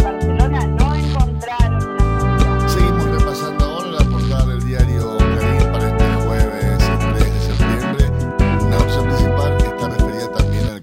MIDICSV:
0, 0, Header, 1, 6, 480
1, 0, Start_track
1, 0, Tempo, 800427
1, 958, Time_signature, 4, 2, 24, 8
1, 6408, End_track
2, 0, Start_track
2, 0, Title_t, "Clean electric guitar"
2, 0, Program_c, 0, 27
2, 3114, Note_on_c, 0, 54, 82
2, 3121, Note_on_c, 0, 57, 85
2, 3122, Note_on_c, 0, 61, 88
2, 3125, Note_on_c, 0, 66, 86
2, 3191, Note_off_c, 0, 54, 0
2, 3194, Note_off_c, 0, 57, 0
2, 3195, Note_off_c, 0, 61, 0
2, 3196, Note_off_c, 0, 66, 0
2, 3245, Note_on_c, 0, 66, 58
2, 3249, Note_on_c, 0, 61, 60
2, 3250, Note_on_c, 0, 57, 56
2, 3254, Note_on_c, 0, 54, 47
2, 3297, Note_off_c, 0, 66, 0
2, 3299, Note_off_c, 0, 61, 0
2, 3300, Note_off_c, 0, 57, 0
2, 3302, Note_off_c, 0, 54, 0
2, 3596, Note_on_c, 0, 54, 88
2, 3599, Note_on_c, 0, 57, 90
2, 3602, Note_on_c, 0, 61, 81
2, 3605, Note_on_c, 0, 66, 100
2, 3672, Note_off_c, 0, 54, 0
2, 3673, Note_off_c, 0, 57, 0
2, 3675, Note_off_c, 0, 61, 0
2, 3676, Note_off_c, 0, 66, 0
2, 4080, Note_on_c, 0, 54, 79
2, 4084, Note_on_c, 0, 57, 78
2, 4086, Note_on_c, 0, 61, 87
2, 4089, Note_on_c, 0, 66, 91
2, 4154, Note_off_c, 0, 54, 0
2, 4156, Note_off_c, 0, 57, 0
2, 4157, Note_off_c, 0, 61, 0
2, 4158, Note_off_c, 0, 66, 0
2, 4199, Note_on_c, 0, 66, 62
2, 4206, Note_on_c, 0, 61, 58
2, 4209, Note_on_c, 0, 57, 50
2, 4212, Note_on_c, 0, 54, 47
2, 4254, Note_off_c, 0, 66, 0
2, 4258, Note_off_c, 0, 61, 0
2, 4259, Note_off_c, 0, 57, 0
2, 4260, Note_off_c, 0, 54, 0
2, 4556, Note_on_c, 0, 54, 78
2, 4563, Note_on_c, 0, 57, 80
2, 4566, Note_on_c, 0, 61, 88
2, 4568, Note_on_c, 0, 66, 78
2, 4632, Note_off_c, 0, 54, 0
2, 4635, Note_off_c, 0, 57, 0
2, 4637, Note_off_c, 0, 61, 0
2, 4638, Note_off_c, 0, 66, 0
2, 4687, Note_on_c, 0, 66, 57
2, 4691, Note_on_c, 0, 61, 58
2, 4693, Note_on_c, 0, 57, 53
2, 4695, Note_on_c, 0, 54, 54
2, 4738, Note_off_c, 0, 66, 0
2, 4740, Note_off_c, 0, 61, 0
2, 4741, Note_off_c, 0, 57, 0
2, 4742, Note_off_c, 0, 54, 0
2, 5039, Note_on_c, 0, 55, 83
2, 5041, Note_on_c, 0, 59, 80
2, 5044, Note_on_c, 0, 64, 96
2, 5048, Note_on_c, 0, 67, 86
2, 5113, Note_off_c, 0, 55, 0
2, 5114, Note_off_c, 0, 59, 0
2, 5115, Note_off_c, 0, 64, 0
2, 5117, Note_off_c, 0, 67, 0
2, 6408, End_track
3, 0, Start_track
3, 0, Title_t, "Horn section"
3, 0, Program_c, 1, 61
3, 0, Note_on_c, 1, 54, 91
3, 0, Note_on_c, 1, 57, 92
3, 0, Note_on_c, 1, 62, 80
3, 0, Note_on_c, 1, 69, 100
3, 693, Note_off_c, 1, 54, 0
3, 693, Note_off_c, 1, 57, 0
3, 693, Note_off_c, 1, 62, 0
3, 693, Note_off_c, 1, 69, 0
3, 953, Note_on_c, 1, 55, 90
3, 953, Note_on_c, 1, 59, 90
3, 953, Note_on_c, 1, 67, 98
3, 955, Note_on_c, 1, 50, 88
3, 2611, Note_off_c, 1, 55, 0
3, 2611, Note_off_c, 1, 59, 0
3, 2611, Note_off_c, 1, 67, 0
3, 2612, Note_off_c, 1, 50, 0
3, 2875, Note_on_c, 1, 57, 80
3, 2875, Note_on_c, 1, 69, 86
3, 2876, Note_on_c, 1, 54, 84
3, 2876, Note_on_c, 1, 61, 82
3, 4531, Note_off_c, 1, 57, 0
3, 4531, Note_off_c, 1, 69, 0
3, 4532, Note_off_c, 1, 54, 0
3, 4532, Note_off_c, 1, 61, 0
3, 4798, Note_on_c, 1, 59, 90
3, 4798, Note_on_c, 1, 71, 97
3, 4799, Note_on_c, 1, 64, 83
3, 4800, Note_on_c, 1, 55, 78
3, 6408, Note_off_c, 1, 55, 0
3, 6408, Note_off_c, 1, 59, 0
3, 6408, Note_off_c, 1, 64, 0
3, 6408, Note_off_c, 1, 71, 0
3, 6408, End_track
4, 0, Start_track
4, 0, Title_t, "Tonewheel organ"
4, 0, Program_c, 2, 16
4, 4923, Note_on_c, 2, 47, 60
4, 4924, Note_on_c, 2, 40, 61
4, 4982, Note_off_c, 2, 47, 0
4, 4983, Note_off_c, 2, 40, 0
4, 5038, Note_on_c, 2, 55, 70
4, 5039, Note_on_c, 2, 59, 70
4, 5042, Note_on_c, 2, 64, 85
4, 5103, Note_off_c, 2, 55, 0
4, 5104, Note_off_c, 2, 59, 0
4, 5105, Note_off_c, 2, 64, 0
4, 5162, Note_on_c, 2, 47, 54
4, 5163, Note_on_c, 2, 40, 53
4, 5222, Note_off_c, 2, 40, 0
4, 5222, Note_off_c, 2, 47, 0
4, 5399, Note_on_c, 2, 47, 56
4, 5401, Note_on_c, 2, 40, 54
4, 5460, Note_off_c, 2, 47, 0
4, 5461, Note_off_c, 2, 40, 0
4, 5512, Note_on_c, 2, 55, 67
4, 5514, Note_on_c, 2, 59, 63
4, 5515, Note_on_c, 2, 64, 79
4, 5580, Note_off_c, 2, 55, 0
4, 5581, Note_off_c, 2, 59, 0
4, 5581, Note_off_c, 2, 64, 0
4, 5881, Note_on_c, 2, 40, 51
4, 5881, Note_on_c, 2, 47, 57
4, 5941, Note_off_c, 2, 40, 0
4, 5941, Note_off_c, 2, 47, 0
4, 5992, Note_on_c, 2, 55, 73
4, 5997, Note_on_c, 2, 59, 67
4, 6000, Note_on_c, 2, 64, 78
4, 6060, Note_off_c, 2, 55, 0
4, 6062, Note_off_c, 2, 59, 0
4, 6064, Note_off_c, 2, 64, 0
4, 6362, Note_on_c, 2, 40, 62
4, 6364, Note_on_c, 2, 47, 65
4, 6408, Note_off_c, 2, 40, 0
4, 6408, Note_off_c, 2, 47, 0
4, 6408, End_track
5, 0, Start_track
5, 0, Title_t, "Fingered electric bass"
5, 0, Program_c, 3, 33
5, 132, Note_on_c, 3, 40, 77
5, 234, Note_off_c, 3, 40, 0
5, 241, Note_on_c, 3, 38, 96
5, 462, Note_off_c, 3, 38, 0
5, 485, Note_on_c, 3, 38, 85
5, 824, Note_off_c, 3, 38, 0
5, 964, Note_on_c, 3, 31, 108
5, 1078, Note_off_c, 3, 31, 0
5, 1204, Note_on_c, 3, 33, 100
5, 1318, Note_off_c, 3, 33, 0
5, 1329, Note_on_c, 3, 35, 102
5, 1432, Note_off_c, 3, 35, 0
5, 1443, Note_on_c, 3, 35, 88
5, 1663, Note_off_c, 3, 35, 0
5, 1683, Note_on_c, 3, 33, 96
5, 1903, Note_off_c, 3, 33, 0
5, 2400, Note_on_c, 3, 35, 93
5, 2855, Note_off_c, 3, 35, 0
5, 2881, Note_on_c, 3, 30, 103
5, 2996, Note_off_c, 3, 30, 0
5, 3121, Note_on_c, 3, 28, 86
5, 3236, Note_off_c, 3, 28, 0
5, 3253, Note_on_c, 3, 30, 93
5, 3354, Note_off_c, 3, 30, 0
5, 3361, Note_on_c, 3, 33, 92
5, 3581, Note_off_c, 3, 33, 0
5, 3603, Note_on_c, 3, 33, 93
5, 3822, Note_off_c, 3, 33, 0
5, 3970, Note_on_c, 3, 35, 81
5, 4072, Note_off_c, 3, 35, 0
5, 4082, Note_on_c, 3, 33, 95
5, 4301, Note_off_c, 3, 33, 0
5, 4323, Note_on_c, 3, 33, 84
5, 4661, Note_off_c, 3, 33, 0
5, 4800, Note_on_c, 3, 28, 110
5, 4915, Note_off_c, 3, 28, 0
5, 5040, Note_on_c, 3, 30, 87
5, 5155, Note_off_c, 3, 30, 0
5, 5166, Note_on_c, 3, 31, 95
5, 5270, Note_off_c, 3, 31, 0
5, 5279, Note_on_c, 3, 31, 78
5, 5500, Note_off_c, 3, 31, 0
5, 5520, Note_on_c, 3, 30, 102
5, 5740, Note_off_c, 3, 30, 0
5, 6237, Note_on_c, 3, 31, 80
5, 6408, Note_off_c, 3, 31, 0
5, 6408, End_track
6, 0, Start_track
6, 0, Title_t, "Drums"
6, 0, Note_on_c, 9, 36, 105
6, 0, Note_on_c, 9, 42, 82
6, 58, Note_off_c, 9, 42, 0
6, 59, Note_off_c, 9, 36, 0
6, 125, Note_on_c, 9, 42, 67
6, 128, Note_on_c, 9, 69, 47
6, 185, Note_off_c, 9, 42, 0
6, 188, Note_off_c, 9, 69, 0
6, 238, Note_on_c, 9, 36, 103
6, 238, Note_on_c, 9, 69, 53
6, 239, Note_on_c, 9, 42, 69
6, 298, Note_off_c, 9, 36, 0
6, 298, Note_off_c, 9, 69, 0
6, 299, Note_off_c, 9, 42, 0
6, 361, Note_on_c, 9, 69, 72
6, 364, Note_on_c, 9, 42, 34
6, 421, Note_off_c, 9, 69, 0
6, 424, Note_off_c, 9, 42, 0
6, 474, Note_on_c, 9, 69, 74
6, 474, Note_on_c, 9, 74, 79
6, 479, Note_on_c, 9, 36, 109
6, 480, Note_on_c, 9, 42, 76
6, 486, Note_on_c, 9, 37, 103
6, 534, Note_off_c, 9, 69, 0
6, 534, Note_off_c, 9, 74, 0
6, 539, Note_off_c, 9, 36, 0
6, 540, Note_off_c, 9, 42, 0
6, 546, Note_off_c, 9, 37, 0
6, 599, Note_on_c, 9, 69, 44
6, 612, Note_on_c, 9, 42, 52
6, 659, Note_off_c, 9, 69, 0
6, 672, Note_off_c, 9, 42, 0
6, 719, Note_on_c, 9, 36, 98
6, 719, Note_on_c, 9, 42, 70
6, 719, Note_on_c, 9, 69, 52
6, 779, Note_off_c, 9, 36, 0
6, 779, Note_off_c, 9, 42, 0
6, 779, Note_off_c, 9, 69, 0
6, 843, Note_on_c, 9, 69, 68
6, 903, Note_off_c, 9, 69, 0
6, 955, Note_on_c, 9, 69, 69
6, 959, Note_on_c, 9, 36, 114
6, 960, Note_on_c, 9, 42, 76
6, 1015, Note_off_c, 9, 69, 0
6, 1019, Note_off_c, 9, 36, 0
6, 1020, Note_off_c, 9, 42, 0
6, 1081, Note_on_c, 9, 69, 61
6, 1087, Note_on_c, 9, 42, 45
6, 1141, Note_off_c, 9, 69, 0
6, 1147, Note_off_c, 9, 42, 0
6, 1191, Note_on_c, 9, 69, 49
6, 1197, Note_on_c, 9, 46, 51
6, 1198, Note_on_c, 9, 36, 101
6, 1251, Note_off_c, 9, 69, 0
6, 1257, Note_off_c, 9, 46, 0
6, 1258, Note_off_c, 9, 36, 0
6, 1316, Note_on_c, 9, 69, 74
6, 1325, Note_on_c, 9, 42, 38
6, 1376, Note_off_c, 9, 69, 0
6, 1385, Note_off_c, 9, 42, 0
6, 1429, Note_on_c, 9, 69, 80
6, 1438, Note_on_c, 9, 36, 102
6, 1439, Note_on_c, 9, 42, 95
6, 1448, Note_on_c, 9, 37, 115
6, 1489, Note_off_c, 9, 69, 0
6, 1498, Note_off_c, 9, 36, 0
6, 1499, Note_off_c, 9, 42, 0
6, 1508, Note_off_c, 9, 37, 0
6, 1556, Note_on_c, 9, 69, 58
6, 1565, Note_on_c, 9, 42, 52
6, 1616, Note_off_c, 9, 69, 0
6, 1625, Note_off_c, 9, 42, 0
6, 1674, Note_on_c, 9, 69, 49
6, 1677, Note_on_c, 9, 42, 72
6, 1679, Note_on_c, 9, 36, 92
6, 1733, Note_off_c, 9, 69, 0
6, 1737, Note_off_c, 9, 42, 0
6, 1739, Note_off_c, 9, 36, 0
6, 1799, Note_on_c, 9, 69, 68
6, 1806, Note_on_c, 9, 42, 35
6, 1859, Note_off_c, 9, 69, 0
6, 1866, Note_off_c, 9, 42, 0
6, 1909, Note_on_c, 9, 69, 70
6, 1918, Note_on_c, 9, 36, 97
6, 1918, Note_on_c, 9, 42, 82
6, 1969, Note_off_c, 9, 69, 0
6, 1978, Note_off_c, 9, 36, 0
6, 1978, Note_off_c, 9, 42, 0
6, 2042, Note_on_c, 9, 42, 67
6, 2046, Note_on_c, 9, 69, 55
6, 2102, Note_off_c, 9, 42, 0
6, 2106, Note_off_c, 9, 69, 0
6, 2154, Note_on_c, 9, 69, 49
6, 2156, Note_on_c, 9, 36, 98
6, 2158, Note_on_c, 9, 42, 73
6, 2213, Note_off_c, 9, 69, 0
6, 2216, Note_off_c, 9, 36, 0
6, 2218, Note_off_c, 9, 42, 0
6, 2277, Note_on_c, 9, 69, 73
6, 2281, Note_on_c, 9, 42, 36
6, 2337, Note_off_c, 9, 69, 0
6, 2341, Note_off_c, 9, 42, 0
6, 2391, Note_on_c, 9, 69, 79
6, 2391, Note_on_c, 9, 74, 73
6, 2397, Note_on_c, 9, 36, 101
6, 2397, Note_on_c, 9, 42, 69
6, 2403, Note_on_c, 9, 37, 111
6, 2451, Note_off_c, 9, 69, 0
6, 2451, Note_off_c, 9, 74, 0
6, 2457, Note_off_c, 9, 36, 0
6, 2457, Note_off_c, 9, 42, 0
6, 2463, Note_off_c, 9, 37, 0
6, 2519, Note_on_c, 9, 69, 42
6, 2526, Note_on_c, 9, 42, 55
6, 2579, Note_off_c, 9, 69, 0
6, 2586, Note_off_c, 9, 42, 0
6, 2634, Note_on_c, 9, 42, 67
6, 2635, Note_on_c, 9, 69, 54
6, 2636, Note_on_c, 9, 36, 99
6, 2694, Note_off_c, 9, 42, 0
6, 2695, Note_off_c, 9, 69, 0
6, 2696, Note_off_c, 9, 36, 0
6, 2759, Note_on_c, 9, 69, 68
6, 2819, Note_off_c, 9, 69, 0
6, 2872, Note_on_c, 9, 69, 69
6, 2875, Note_on_c, 9, 42, 68
6, 2876, Note_on_c, 9, 36, 105
6, 2932, Note_off_c, 9, 69, 0
6, 2935, Note_off_c, 9, 42, 0
6, 2936, Note_off_c, 9, 36, 0
6, 2998, Note_on_c, 9, 69, 57
6, 3001, Note_on_c, 9, 42, 48
6, 3058, Note_off_c, 9, 69, 0
6, 3061, Note_off_c, 9, 42, 0
6, 3111, Note_on_c, 9, 69, 51
6, 3115, Note_on_c, 9, 42, 73
6, 3117, Note_on_c, 9, 36, 103
6, 3171, Note_off_c, 9, 69, 0
6, 3175, Note_off_c, 9, 42, 0
6, 3177, Note_off_c, 9, 36, 0
6, 3238, Note_on_c, 9, 69, 76
6, 3243, Note_on_c, 9, 42, 38
6, 3298, Note_off_c, 9, 69, 0
6, 3303, Note_off_c, 9, 42, 0
6, 3351, Note_on_c, 9, 69, 79
6, 3357, Note_on_c, 9, 36, 104
6, 3358, Note_on_c, 9, 42, 87
6, 3367, Note_on_c, 9, 37, 113
6, 3411, Note_off_c, 9, 69, 0
6, 3417, Note_off_c, 9, 36, 0
6, 3418, Note_off_c, 9, 42, 0
6, 3427, Note_off_c, 9, 37, 0
6, 3476, Note_on_c, 9, 69, 59
6, 3479, Note_on_c, 9, 42, 47
6, 3536, Note_off_c, 9, 69, 0
6, 3539, Note_off_c, 9, 42, 0
6, 3591, Note_on_c, 9, 69, 50
6, 3594, Note_on_c, 9, 46, 70
6, 3598, Note_on_c, 9, 36, 97
6, 3650, Note_off_c, 9, 69, 0
6, 3654, Note_off_c, 9, 46, 0
6, 3658, Note_off_c, 9, 36, 0
6, 3718, Note_on_c, 9, 69, 66
6, 3778, Note_off_c, 9, 69, 0
6, 3830, Note_on_c, 9, 69, 75
6, 3838, Note_on_c, 9, 36, 102
6, 3838, Note_on_c, 9, 42, 82
6, 3890, Note_off_c, 9, 69, 0
6, 3898, Note_off_c, 9, 36, 0
6, 3898, Note_off_c, 9, 42, 0
6, 3962, Note_on_c, 9, 42, 70
6, 3963, Note_on_c, 9, 69, 52
6, 4022, Note_off_c, 9, 42, 0
6, 4023, Note_off_c, 9, 69, 0
6, 4074, Note_on_c, 9, 69, 50
6, 4076, Note_on_c, 9, 36, 99
6, 4076, Note_on_c, 9, 46, 52
6, 4134, Note_off_c, 9, 69, 0
6, 4136, Note_off_c, 9, 36, 0
6, 4136, Note_off_c, 9, 46, 0
6, 4199, Note_on_c, 9, 69, 76
6, 4202, Note_on_c, 9, 42, 37
6, 4259, Note_off_c, 9, 69, 0
6, 4262, Note_off_c, 9, 42, 0
6, 4310, Note_on_c, 9, 69, 77
6, 4310, Note_on_c, 9, 74, 75
6, 4318, Note_on_c, 9, 36, 99
6, 4319, Note_on_c, 9, 42, 76
6, 4325, Note_on_c, 9, 37, 107
6, 4370, Note_off_c, 9, 69, 0
6, 4370, Note_off_c, 9, 74, 0
6, 4377, Note_off_c, 9, 36, 0
6, 4379, Note_off_c, 9, 42, 0
6, 4385, Note_off_c, 9, 37, 0
6, 4434, Note_on_c, 9, 69, 43
6, 4446, Note_on_c, 9, 42, 54
6, 4494, Note_off_c, 9, 69, 0
6, 4506, Note_off_c, 9, 42, 0
6, 4551, Note_on_c, 9, 69, 56
6, 4555, Note_on_c, 9, 42, 64
6, 4556, Note_on_c, 9, 36, 92
6, 4611, Note_off_c, 9, 69, 0
6, 4615, Note_off_c, 9, 42, 0
6, 4616, Note_off_c, 9, 36, 0
6, 4675, Note_on_c, 9, 69, 73
6, 4685, Note_on_c, 9, 42, 31
6, 4735, Note_off_c, 9, 69, 0
6, 4745, Note_off_c, 9, 42, 0
6, 4791, Note_on_c, 9, 69, 70
6, 4795, Note_on_c, 9, 42, 72
6, 4796, Note_on_c, 9, 36, 102
6, 4851, Note_off_c, 9, 69, 0
6, 4854, Note_off_c, 9, 42, 0
6, 4856, Note_off_c, 9, 36, 0
6, 4914, Note_on_c, 9, 69, 61
6, 4921, Note_on_c, 9, 42, 46
6, 4974, Note_off_c, 9, 69, 0
6, 4981, Note_off_c, 9, 42, 0
6, 5028, Note_on_c, 9, 46, 50
6, 5031, Note_on_c, 9, 69, 54
6, 5034, Note_on_c, 9, 36, 101
6, 5088, Note_off_c, 9, 46, 0
6, 5091, Note_off_c, 9, 69, 0
6, 5094, Note_off_c, 9, 36, 0
6, 5156, Note_on_c, 9, 69, 71
6, 5216, Note_off_c, 9, 69, 0
6, 5268, Note_on_c, 9, 69, 79
6, 5272, Note_on_c, 9, 42, 92
6, 5274, Note_on_c, 9, 36, 109
6, 5280, Note_on_c, 9, 37, 119
6, 5328, Note_off_c, 9, 69, 0
6, 5332, Note_off_c, 9, 42, 0
6, 5334, Note_off_c, 9, 36, 0
6, 5340, Note_off_c, 9, 37, 0
6, 5394, Note_on_c, 9, 69, 52
6, 5398, Note_on_c, 9, 42, 48
6, 5454, Note_off_c, 9, 69, 0
6, 5458, Note_off_c, 9, 42, 0
6, 5508, Note_on_c, 9, 69, 52
6, 5509, Note_on_c, 9, 42, 76
6, 5514, Note_on_c, 9, 36, 88
6, 5568, Note_off_c, 9, 69, 0
6, 5569, Note_off_c, 9, 42, 0
6, 5574, Note_off_c, 9, 36, 0
6, 5638, Note_on_c, 9, 69, 70
6, 5698, Note_off_c, 9, 69, 0
6, 5750, Note_on_c, 9, 69, 66
6, 5754, Note_on_c, 9, 42, 79
6, 5755, Note_on_c, 9, 36, 106
6, 5810, Note_off_c, 9, 69, 0
6, 5814, Note_off_c, 9, 42, 0
6, 5815, Note_off_c, 9, 36, 0
6, 5878, Note_on_c, 9, 42, 61
6, 5881, Note_on_c, 9, 69, 54
6, 5938, Note_off_c, 9, 42, 0
6, 5941, Note_off_c, 9, 69, 0
6, 5990, Note_on_c, 9, 42, 74
6, 5991, Note_on_c, 9, 69, 55
6, 5992, Note_on_c, 9, 36, 100
6, 6050, Note_off_c, 9, 42, 0
6, 6051, Note_off_c, 9, 69, 0
6, 6052, Note_off_c, 9, 36, 0
6, 6114, Note_on_c, 9, 42, 32
6, 6115, Note_on_c, 9, 69, 71
6, 6174, Note_off_c, 9, 42, 0
6, 6175, Note_off_c, 9, 69, 0
6, 6229, Note_on_c, 9, 42, 80
6, 6230, Note_on_c, 9, 69, 76
6, 6230, Note_on_c, 9, 74, 76
6, 6233, Note_on_c, 9, 36, 112
6, 6235, Note_on_c, 9, 37, 107
6, 6289, Note_off_c, 9, 42, 0
6, 6290, Note_off_c, 9, 69, 0
6, 6290, Note_off_c, 9, 74, 0
6, 6293, Note_off_c, 9, 36, 0
6, 6295, Note_off_c, 9, 37, 0
6, 6356, Note_on_c, 9, 69, 46
6, 6359, Note_on_c, 9, 42, 52
6, 6408, Note_off_c, 9, 42, 0
6, 6408, Note_off_c, 9, 69, 0
6, 6408, End_track
0, 0, End_of_file